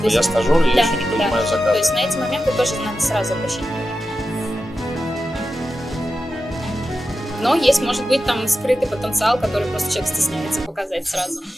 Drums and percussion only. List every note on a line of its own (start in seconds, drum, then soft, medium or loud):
0.15 concert bass drum medium
0.15 snare medium
0.15 crash soft
0.35 snare medium
0.54 snare medium
0.73 concert bass drum medium
0.73 snare medium
1.31 concert bass drum medium
1.31 snare medium
1.88 concert bass drum medium
1.88 snare medium
2.46 concert bass drum medium
2.46 snare medium
2.84 snare medium
3.03 concert bass drum medium
3.03 snare medium
3.62 concert bass drum medium
3.62 snare medium
4.00 snare medium
4.19 concert bass drum medium
4.19 snare medium
4.77 concert bass drum medium
4.77 snare medium
4.96 snare medium
5.15 snare medium
5.34 concert bass drum medium
5.34 snare medium
5.92 concert bass drum medium
5.92 snare medium
6.51 concert bass drum medium
6.51 snare medium
7.08 concert bass drum medium
7.08 snare medium
7.67 concert bass drum medium
7.67 snare medium
8.26 concert bass drum medium
8.26 snare medium
8.84 concert bass drum medium
8.84 snare medium
9.43 concert bass drum medium
9.43 snare medium
9.43 crash soft
9.63 snare soft
9.82 snare medium
10.01 concert bass drum medium
10.01 snare medium
10.59 concert bass drum medium
10.59 snare medium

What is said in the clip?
Типа я стажер, я да, еще не принимаю да. заказы. То есть на эти моменты тоже надо сразу обращать внимание. Но есть, может быть, там скрытый потенциал, который просто человек стесняется показать сразу.